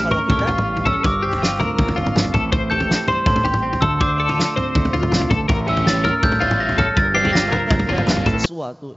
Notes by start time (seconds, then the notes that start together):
Already playing: A1 A2 C#4 G4 F6
0.11 A#4 C#6, floor tom, mid tom
0.29 A2 G3 C#6, kick, floor tom
0.39 floor tom
0.47 A1 E2 F4, floor tom
0.58 mid tom
0.77 floor tom
0.85 C#4 A4 E6, kick, floor tom, mid tom
1.03 G1 G2 A#4 D6, kick, floor tom
1.23 C4 G4
1.33 floor tom
1.42 F4, snare
1.60 D3 A#4, floor tom, mid tom
1.78 G1 A#3, kick, floor tom
1.88 floor tom
1.96 G1 D3 F4, floor tom
2.06 mid tom
2.15 G1, snare, mid tom
2.24 floor tom
2.33 A1 A2 A4, kick, floor tom, mid tom
2.52 C4 C5, kick, floor tom
2.70 G4 A4 G6, floor tom
2.80 floor tom
2.88 E3, snare
3.08 G3 C5 C6, floor tom, mid tom
3.26 E2 A2 C6, kick, floor tom
3.36 floor tom
3.44 A1 G4, floor tom
3.54 mid tom
3.63 C4
3.73 floor tom
3.81 D2 A4 E6, kick, floor tom, mid tom
4.00 D4 C5 D6, kick, floor tom
4.18 D4 A4
4.28 F4, floor tom
4.37 D3, snare
4.56 C4 C5, floor tom, mid tom
4.75 D2 A2, kick, floor tom
4.85 floor tom
4.93 D2 F4, floor tom
5.03 mid tom
5.12 C2 D4, snare, mid tom
5.21 floor tom
5.29 A1 D2 A4, kick, floor tom, mid tom
5.48 A1 A2 A#4, kick, floor tom
5.67 E3 G3 C#4 E4 G4 E6, floor tom
5.77 floor tom
5.86 E3 G3 C#4 E4 A6, snare
6.04 A#4 F6, floor tom, mid tom
6.23 A2 G3 G6, kick, floor tom
6.32 floor tom
6.40 A1 E2 E3 G3 C#4 E4 F4 A6, floor tom
6.51 mid tom
6.60 E3 G3 C#4 E4 A#6
6.69 floor tom
6.78 C#4 A4 F6, kick, floor tom, mid tom
6.96 G1 G2 A#4 A6, kick, floor tom
7.14 D3 G3 A#3 C4 D4 G4 C7
7.25 floor tom
7.33 D3 G3 A#3 D4 F4 A#6, snare
7.51 D3 A#4, floor tom, mid tom
7.70 G1 A#3, kick, floor tom
7.79 floor tom
7.88 G1 F2 D3 G3 A#3 D4 F4, floor tom
7.98 mid tom
8.07 G1 G2 D3 G3 A#3 D4, snare, mid tom
8.17 floor tom
8.25 A1 A2 A4, kick, floor tom, mid tom